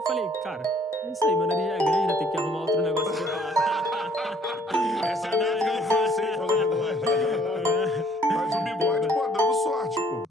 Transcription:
0.00 1.17 A#4 medium
0.00 0.23 C5 soft
0.06 0.52 D#5 soft
0.06 1.18 C6 medium
0.35 0.81 C5 soft
0.64 1.10 D#5 soft
0.93 1.22 C5 soft
1.22 1.78 A4 medium
1.22 1.77 A5 medium
1.51 1.77 C5 soft
1.51 1.77 F5 soft
1.80 2.36 G4 medium
1.80 1.87 G5 medium
1.86 1.93 A5 medium
1.93 2.36 G5 medium
2.09 2.35 A#4 soft
2.09 2.35 D5 soft
2.38 2.95 F4 medium
2.38 2.94 C6 medium
2.67 2.94 A4 soft
2.67 2.94 D#5 soft
2.97 3.25 A#4 medium
2.97 3.53 C6 medium
3.27 3.73 A#4 soft
3.56 4.03 D5 soft
3.56 4.12 A#5 medium
3.85 4.32 A#4 soft
4.15 4.62 D5 soft
4.44 4.73 A#4 soft
4.74 5.30 F4 soft
4.74 5.02 A5 medium
5.03 5.31 F5 medium
5.32 5.86 A4 soft
5.32 5.86 F5 soft
5.61 5.89 G5 medium
5.90 6.44 A4 soft
5.90 6.45 F5 soft
5.90 6.46 A5 medium
6.49 7.05 A4 medium
6.49 7.05 C6 medium
7.06 7.61 A4 soft
7.06 7.61 F5 soft
7.06 7.62 D6 medium
7.65 8.19 A4 soft
7.65 8.19 F5 soft
7.65 8.21 C6 medium
8.23 8.79 D4 medium
8.23 8.51 A5 medium
8.52 8.80 F5 medium
8.81 9.35 A4 soft
8.81 9.35 F5 medium
9.10 9.38 G5 medium
9.39 9.93 A4 soft
9.39 9.93 F5 medium
9.39 9.95 A5 medium
9.97 10.25 F4 medium
9.97 10.25 C6 medium

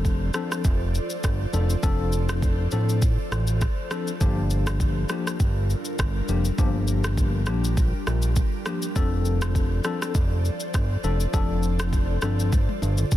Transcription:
0.00 0.31 F1 loud
0.00 0.28 F3 medium
0.00 4.17 F3 medium
0.00 0.28 C4 medium
0.00 0.28 D4 medium
0.00 8.92 F4 medium
0.00 0.28 A4 loud
0.00 6.54 A4 medium
0.00 4.17 C5 medium
0.00 4.17 D5 medium
0.05 kick medium
0.05 shaker medium
0.34 0.62 F3 medium
0.34 0.62 C4 medium
0.34 0.62 D4 medium
0.34 0.62 A4 medium
0.34 cross-stick medium
0.34 shaker soft
0.52 cross-stick medium
0.52 shaker medium
0.65 1.00 F1 loud
0.65 kick loud
0.65 shaker medium
0.95 shaker soft
1.10 shaker medium
1.24 1.47 G1 medium
1.24 kick medium
1.24 cross-stick medium
1.24 shaker medium
1.53 1.76 F1 loud
1.53 1.72 F3 medium
1.53 1.72 C4 medium
1.53 1.72 D4 medium
1.53 1.73 A4 medium
1.53 shaker soft
1.70 shaker medium
1.83 2.68 F1 loud
1.83 2.66 F3 medium
1.83 2.66 C4 medium
1.83 2.66 D4 medium
1.83 2.66 A4 loud
1.83 kick loud
1.83 shaker medium
2.12 shaker medium
2.29 cross-stick loud
2.29 shaker medium
2.42 kick medium
2.42 shaker medium
2.71 3.18 A1 medium
2.71 3.00 F3 medium
2.71 3.00 C4 medium
2.71 3.00 D4 medium
2.71 3.00 A4 medium
2.71 shaker soft
2.89 shaker medium
3.02 kick loud
3.02 shaker medium
3.32 3.67 A1 loud
3.32 cross-stick medium
3.32 shaker soft
3.47 shaker medium
3.61 kick medium
3.61 cross-stick medium
3.61 shaker medium
3.91 4.10 F3 medium
3.91 4.10 C4 medium
3.91 4.10 D4 medium
3.91 4.10 A4 medium
3.91 cross-stick loud
3.91 shaker soft
4.08 shaker medium
4.21 5.06 G1 loud
4.21 5.03 F3 medium
4.21 8.92 G3 medium
4.21 5.03 A#3 medium
4.21 8.92 D4 medium
4.21 5.03 D4 medium
4.21 5.04 G4 medium
4.21 8.92 A#4 medium
4.21 kick loud
4.21 shaker medium
4.50 shaker medium
4.67 cross-stick loud
4.67 shaker medium
4.80 kick medium
4.80 shaker medium
5.09 5.37 F3 medium
5.09 5.37 A#3 medium
5.09 5.38 D4 medium
5.09 5.38 G4 medium
5.09 cross-stick medium
5.09 shaker soft
5.27 cross-stick medium
5.27 shaker medium
5.40 5.75 G1 loud
5.40 kick loud
5.40 shaker medium
5.70 shaker soft
5.85 shaker medium
5.99 6.22 G1 loud
5.99 kick medium
5.99 cross-stick loud
5.99 shaker medium
6.28 6.52 F1 medium
6.28 6.48 F3 medium
6.28 6.48 A#3 medium
6.28 6.48 D4 medium
6.28 6.48 G4 medium
6.28 shaker soft
6.45 shaker medium
6.58 7.49 G1 loud
6.58 7.41 F3 medium
6.58 7.41 A#3 medium
6.58 7.41 D4 medium
6.58 8.94 G4 medium
6.58 7.41 G4 medium
6.58 kick loud
6.58 shaker medium
6.87 shaker medium
7.04 cross-stick loud
7.04 shaker medium
7.17 kick loud
7.17 shaker medium
7.46 7.93 A#1 medium
7.46 7.75 F3 medium
7.46 7.75 A#3 medium
7.46 7.75 D4 medium
7.46 7.75 G4 medium
7.46 cross-stick medium
7.46 shaker soft
7.64 shaker medium
7.77 kick loud
7.77 shaker medium
8.07 8.42 A#1 medium
8.07 cross-stick medium
8.07 shaker soft
8.22 shaker medium
8.36 kick medium
8.36 shaker medium
8.66 8.85 F3 medium
8.66 8.85 A#3 medium
8.66 8.85 D4 medium
8.66 8.85 G4 medium
8.66 cross-stick loud
8.66 shaker soft
8.82 shaker medium
8.95 9.81 F1 loud
8.95 13.17 F3 medium
8.95 9.79 F3 medium
8.95 9.79 C4 medium
8.95 9.79 D4 medium
8.95 13.17 F4 medium
8.95 13.17 A4 medium
8.95 9.79 A4 loud
8.95 13.17 C5 medium
8.95 13.17 D5 medium
8.95 kick loud
8.95 shaker medium
9.25 shaker medium
9.42 cross-stick loud
9.42 shaker medium
9.55 kick medium
9.55 shaker medium
9.84 10.12 F3 medium
9.84 10.12 C4 medium
9.84 10.13 D4 medium
9.84 10.13 A4 medium
9.84 cross-stick medium
9.84 shaker soft
10.02 cross-stick medium
10.02 shaker medium
10.15 10.50 F1 loud
10.15 kick loud
10.15 shaker medium
10.45 shaker soft
10.60 shaker medium
10.74 10.97 G1 loud
10.74 kick medium
10.74 cross-stick medium
10.74 shaker medium
11.04 11.27 F1 medium
11.04 11.23 F3 medium
11.04 11.23 C4 medium
11.04 11.23 D4 medium
11.04 11.23 A4 medium
11.04 shaker soft
11.20 shaker medium
11.33 12.19 F1 loud
11.33 12.16 F3 medium
11.33 12.16 C4 medium
11.33 12.16 D4 medium
11.33 12.16 A4 loud
11.33 kick loud
11.33 shaker medium
11.63 shaker medium
11.79 cross-stick loud
11.79 shaker medium
11.93 kick loud
11.93 shaker medium
12.22 12.68 G1 medium
12.22 12.50 F3 medium
12.22 12.50 C4 medium
12.22 12.50 D4 medium
12.22 12.50 A4 medium
12.22 cross-stick medium
12.22 shaker soft
12.40 shaker medium
12.52 kick loud
12.52 high tom medium
12.52 shaker medium
12.69 high tom medium
12.82 13.05 G1 loud
12.82 mid tom medium
12.82 shaker soft
12.98 mid tom medium
12.98 shaker medium
13.11 13.17 F1 loud
13.11 kick medium
13.11 mid tom medium
13.11 shaker medium

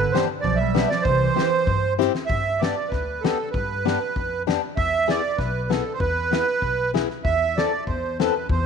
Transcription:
0.00 0.13 D3 loud
0.00 0.14 B4 loud
0.12 0.28 E3 medium
0.12 0.27 B3 medium
0.12 0.28 D4 medium
0.12 0.28 G4 medium
0.12 0.25 C5 medium
0.12 snare medium
0.12 hi-hat pedal soft
0.41 0.84 B1 loud
0.41 0.58 F3 medium
0.41 0.59 D5 medium
0.41 kick medium
0.56 0.89 E5 medium
0.60 0.88 G3 medium
0.75 0.88 B3 medium
0.75 0.88 D4 medium
0.75 0.88 G4 medium
0.75 snare medium
0.75 hi-hat pedal soft
0.88 1.03 F3 medium
0.88 1.04 D5 loud
0.88 snare medium
1.02 1.26 C2 loud
1.02 1.94 E3 medium
1.02 1.94 C5 loud
1.02 kick medium
1.36 1.49 C4 medium
1.36 1.49 E4 medium
1.36 1.50 G4 medium
1.36 snare medium
1.36 hi-hat pedal soft
1.67 2.07 G2 loud
1.67 kick medium
1.99 2.12 C4 medium
1.99 2.12 E4 medium
1.99 2.12 G4 medium
1.99 snare soft
1.99 hi-hat pedal medium
2.15 snare medium
2.26 2.70 G2 medium
2.26 2.61 E5 loud
2.26 kick medium
2.59 2.75 B3 medium
2.59 2.75 D4 medium
2.59 2.75 G4 medium
2.59 2.90 D5 medium
2.59 snare medium
2.88 3.32 D2 medium
2.88 3.23 B4 medium
2.88 kick medium
2.88 snare soft
3.21 3.37 B3 medium
3.21 3.37 D4 medium
3.21 3.49 A4 medium
3.21 snare medium
3.25 3.37 G4 medium
3.51 3.94 G2 medium
3.51 4.42 B4 medium
3.51 kick medium
3.85 3.99 B3 medium
3.85 3.99 D4 medium
3.85 3.99 G4 medium
3.85 snare medium
4.16 4.56 F2 medium
4.16 kick medium
4.47 4.60 B3 medium
4.47 4.60 D4 medium
4.47 4.60 G4 medium
4.47 snare medium
4.76 5.17 E2 loud
4.76 5.10 E5 loud
4.76 kick medium
5.08 5.21 B3 medium
5.08 5.21 E4 medium
5.08 5.21 G#4 medium
5.08 5.39 D5 loud
5.08 snare medium
5.38 5.78 B1 loud
5.38 5.71 B4 medium
5.38 kick medium
5.38 snare soft
5.69 5.83 B3 medium
5.69 5.83 E4 medium
5.69 5.83 G#4 medium
5.69 5.93 A4 medium
5.69 snare medium
5.93 5.99 C5 medium
6.00 6.41 E2 medium
6.00 6.91 B4 loud
6.00 kick medium
6.31 6.45 B3 medium
6.31 6.46 E4 soft
6.31 6.46 G#4 medium
6.31 snare medium
6.62 7.03 B1 medium
6.62 kick medium
6.94 7.08 B3 medium
6.94 7.08 E4 medium
6.94 7.08 G#4 medium
6.94 snare medium
7.10 snare soft
7.24 7.65 E2 medium
7.24 7.58 E5 loud
7.24 kick medium
7.57 7.71 C4 medium
7.57 7.71 E4 medium
7.57 7.71 A4 medium
7.57 7.84 D5 medium
7.57 snare medium
7.87 8.28 E2 medium
7.87 8.17 C5 medium
7.87 kick medium
8.20 8.33 C4 medium
8.20 8.33 E4 soft
8.20 8.33 A4 medium
8.20 8.47 B4 medium
8.20 snare medium
8.49 8.65 E2 loud
8.49 8.65 C5 medium
8.49 kick medium

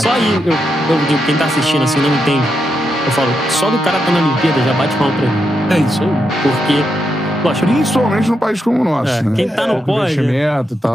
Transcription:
0.03 0.19 G#3 medium
0.03 0.21 C#4 medium
0.03 0.21 F4 medium
0.19 0.36 F3 medium
0.19 0.35 G#3 medium
0.19 0.36 C#4 medium
0.19 0.35 F4 loud
0.36 muted overdriven electric guitar stroke soft
0.51 1.14 D#3 medium
0.51 1.01 A#3 medium
0.51 1.00 C#4 medium
0.51 0.98 G4 loud
0.99 1.15 A#3 medium
0.99 1.16 C#4 medium
0.99 1.17 G4 medium
1.15 1.46 D#3 loud
1.15 1.47 A#3 loud
1.15 1.48 C#4 loud
1.15 1.49 G4 loud
1.47 1.95 D#3 medium
1.47 1.63 A#3 medium
1.47 1.62 C#4 medium
1.47 1.62 G4 medium
1.63 muted overdriven electric guitar stroke medium
1.95 2.11 A#3 medium
1.95 2.12 C#4 medium
1.95 2.12 G4 medium
2.11 2.42 D#3 medium
2.11 2.28 A#3 medium
2.11 2.27 C#4 medium
2.11 2.27 G4 medium
2.28 muted overdriven electric guitar stroke medium
2.43 3.06 D#3 loud
2.43 2.93 A#3 loud
2.43 2.91 C#4 loud
2.43 2.90 G4 loud
2.91 3.08 A#3 medium
2.91 3.08 C#4 medium
2.91 3.09 G4 medium
3.08 3.38 D#3 loud
3.08 3.39 A#3 loud
3.08 3.40 C#4 loud
3.08 3.41 G4 loud
3.39 3.88 D#3 medium
3.39 3.55 A#3 medium
3.39 3.55 C#4 medium
3.39 3.54 G4 medium
3.56 muted overdriven electric guitar stroke medium
3.87 4.04 A#3 medium
3.87 4.05 C#4 medium
3.87 4.06 G4 medium
4.04 4.34 D#3 medium
4.04 4.20 A#3 medium
4.04 4.20 C#4 medium
4.04 4.20 G4 medium
4.21 muted overdriven electric guitar stroke medium
4.36 6.28 G#2 medium
4.36 6.29 D#3 soft
4.36 6.31 F#3 medium
4.36 6.30 C4 medium
4.36 6.30 D#4 medium
6.30 8.23 G#2 medium
6.30 8.24 D#3 soft
6.30 8.24 F#3 soft
6.30 8.24 C4 medium
6.30 8.25 D#4 medium

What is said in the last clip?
Só aí, eu, eu digo, quem tá assistindo assim não entende. Eu falo, só do cara tá na Olimpíada, já bate palma pra ele. É isso aí. Porque, lógico, Principalmente num país como o nosso, É, né? quem tá no investimento e tal.